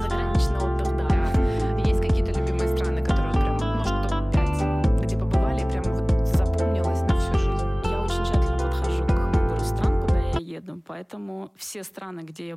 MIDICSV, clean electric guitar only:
0, 0, Header, 1, 2, 480
1, 0, Start_track
1, 0, Tempo, 499584
1, 1053, Time_signature, 4, 2, 24, 8
1, 9989, End_track
2, 0, Start_track
2, 0, Title_t, "Clean electric guitar"
2, 0, Program_c, 0, 27
2, 0, Note_on_c, 0, 69, 75
2, 101, Note_off_c, 0, 69, 0
2, 105, Note_on_c, 0, 65, 66
2, 781, Note_off_c, 0, 65, 0
2, 2985, Note_on_c, 0, 65, 82
2, 3226, Note_off_c, 0, 65, 0
2, 3230, Note_on_c, 0, 67, 91
2, 3446, Note_off_c, 0, 67, 0
2, 3474, Note_on_c, 0, 64, 80
2, 3710, Note_off_c, 0, 64, 0
2, 3716, Note_on_c, 0, 65, 77
2, 3951, Note_off_c, 0, 65, 0
2, 3956, Note_on_c, 0, 64, 75
2, 4017, Note_off_c, 0, 64, 0
2, 4201, Note_on_c, 0, 62, 63
2, 4635, Note_off_c, 0, 62, 0
2, 6825, Note_on_c, 0, 65, 68
2, 7057, Note_off_c, 0, 65, 0
2, 7061, Note_on_c, 0, 67, 84
2, 7535, Note_off_c, 0, 67, 0
2, 7539, Note_on_c, 0, 69, 81
2, 7777, Note_off_c, 0, 69, 0
2, 7781, Note_on_c, 0, 65, 68
2, 8457, Note_off_c, 0, 65, 0
2, 9956, Note_on_c, 0, 65, 66
2, 9989, Note_off_c, 0, 65, 0
2, 9989, End_track
0, 0, End_of_file